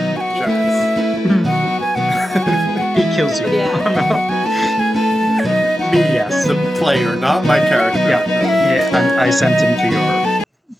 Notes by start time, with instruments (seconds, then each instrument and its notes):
Already playing: steel-string acoustic guitar B2 D#3 F#3 B3 D#4 B4, fiddle D#4, flute D#5
0.13 steel-string acoustic guitar F#3 B3 D#4 B4, fiddle F#4, flute G#5
0.21 flute F#5
0.30 steel-string acoustic guitar F#3 B3 D#4 B4
0.45 steel-string acoustic guitar A3 C#4 E4, fiddle E4, flute E5
0.49 steel-string acoustic guitar B4
0.64 steel-string acoustic guitar A3 C#4 E4 B4
0.73 fiddle E4 F#4
0.80 steel-string acoustic guitar A3 C#4 E4 B4
0.96 steel-string acoustic guitar A3 C#4 E4 B4, fiddle D#4
1.02 fiddle E4
1.13 steel-string acoustic guitar A3 C#4 E4 B4
1.27 steel-string acoustic guitar A3 C#4 E4 B4
1.44 steel-string acoustic guitar B2 D#3 F#3 B3 D#4 B4, fiddle F#4, flute F#5
1.63 steel-string acoustic guitar F#3 B3 D#4 B4
1.79 steel-string acoustic guitar F#3 B3 D#4 B4, flute G#5
1.95 steel-string acoustic guitar B2 D#3 F#3 B3 D#4 B4, fiddle F#4, flute F#5
2.13 steel-string acoustic guitar F#3 B3 D#4 B4
2.28 steel-string acoustic guitar F#3 B3 D#4, fiddle F#4, flute F#5
2.33 steel-string acoustic guitar B4
2.43 steel-string acoustic guitar E3, fiddle G#4, flute G#5
2.47 steel-string acoustic guitar G#3 B3 E4 B4
2.65 steel-string acoustic guitar G#3 B3 E4 B4
2.77 steel-string acoustic guitar G#3 B3, fiddle F#4, flute F#5
2.82 steel-string acoustic guitar E4 B4
2.95 steel-string acoustic guitar E3 G#3 B3 E4 B4, fiddle E4, flute E5
3.15 steel-string acoustic guitar G#3 B3 E4 B4
3.29 steel-string acoustic guitar G#3 B3 E4 B4, fiddle D#4, flute D#5
3.45 steel-string acoustic guitar B2 D#3 F#3 B3 D#4 B4, fiddle B3, flute B4
3.63 steel-string acoustic guitar F#3 B3 D#4 B4
3.78 steel-string acoustic guitar F#3 B3 D#4, fiddle D#4, flute D#5
3.82 steel-string acoustic guitar B4
3.94 steel-string acoustic guitar B2 D#3 F#3 B3 D#4 B4, fiddle F#4, flute F#5
4.12 steel-string acoustic guitar F#3 B3 D#4 B4, fiddle F#4, flute F#5
4.28 steel-string acoustic guitar F#3 B3 D#4 B4, flute G#5
4.44 steel-string acoustic guitar A3 C#4 E4 B4, fiddle A4, flute A5
4.62 steel-string acoustic guitar A3 C#4 E4 B4
4.77 steel-string acoustic guitar A3 C#4 E4 B4, fiddle G#4, flute G#5
4.94 steel-string acoustic guitar A3 C#4 E4 B4, fiddle A4, flute A5
5.12 steel-string acoustic guitar A3 C#4 E4
5.16 steel-string acoustic guitar B4
5.27 steel-string acoustic guitar A3 C#4 E4 B4
5.39 flute C#5
5.43 steel-string acoustic guitar B2 D#3 F#3 B3 D#4 B4, flute D#5
5.48 fiddle D#4
5.62 steel-string acoustic guitar F#3 B3 D#4 B4
5.76 steel-string acoustic guitar F#3 B3 D#4 B4, flute F#5
5.82 fiddle F#4
5.93 steel-string acoustic guitar B2 D#3 F#3 B3 D#4 B4, fiddle D#4, flute D#5
6.11 steel-string acoustic guitar F#3 B3 D#4 B4
6.27 steel-string acoustic guitar F#3 B3 D#4 B4, fiddle C#4, flute C#5
6.43 steel-string acoustic guitar B2 D#3 F#3 B3 D#4 B4, fiddle B3, flute B4
6.62 steel-string acoustic guitar F#3 B3 D#4 B4
6.78 steel-string acoustic guitar F#3 B3 D#4 B4
6.93 steel-string acoustic guitar B2 D#3 F#3 B3 D#4 B4
7.12 steel-string acoustic guitar F#3 B3 D#4 B4
7.28 steel-string acoustic guitar F#3 B3 D#4 B4
7.43 steel-string acoustic guitar B2 D#3 F#3 B3 D#4 B4, fiddle D#4, flute D#5
7.61 steel-string acoustic guitar F#3 B3 D#4 B4
7.76 steel-string acoustic guitar F#3 B3 D#4, fiddle F#4, flute F#5
7.81 steel-string acoustic guitar B4
7.92 steel-string acoustic guitar B2 D#3 F#3 B3 D#4 B4, fiddle D#4, flute D#5
8.10 steel-string acoustic guitar F#3 B3 D#4 B4
8.26 steel-string acoustic guitar F#3 B3 D#4 B4, fiddle D#4, flute D#5
8.40 steel-string acoustic guitar F#3 C#4 E4 A#4, fiddle E4
8.45 flute E5 F#5
8.60 steel-string acoustic guitar F#3 C#4 E4 A#4
8.75 steel-string acoustic guitar F#3 C#4 E4 A#4, flute D#5
8.90 steel-string acoustic guitar F#3 C#4 E4, fiddle C#4, flute C#5
8.94 steel-string acoustic guitar A#4
9.08 steel-string acoustic guitar F#3 C#4 E4 A#4
9.23 steel-string acoustic guitar F#3 C#4 E4 A#4, fiddle C#4
9.27 flute C#5
9.38 steel-string acoustic guitar B2 D#3 F#3 B3 D#4, fiddle D#4
9.42 steel-string acoustic guitar B4, flute F#5
9.47 flute D#5
9.58 steel-string acoustic guitar F#3 B3 D#4 B4
9.73 steel-string acoustic guitar F#3 B3 D#4 B4
9.78 flute F#5
9.88 steel-string acoustic guitar B2 D#3 F#3 B3, fiddle F#4
9.92 steel-string acoustic guitar D#4 B4, flute F#5
10.07 steel-string acoustic guitar F#3 B3 D#4 B4
10.23 steel-string acoustic guitar F#3 B3 D#4 B4, fiddle A4, flute A5
10.39 steel-string acoustic guitar E3 G#3 B3 E4 B4, fiddle G#4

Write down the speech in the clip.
Yeah. Jokes. he kills you But yeah. oh no Me, Yes. the player, not my character. Yeah. No. yeah I, I sent him to your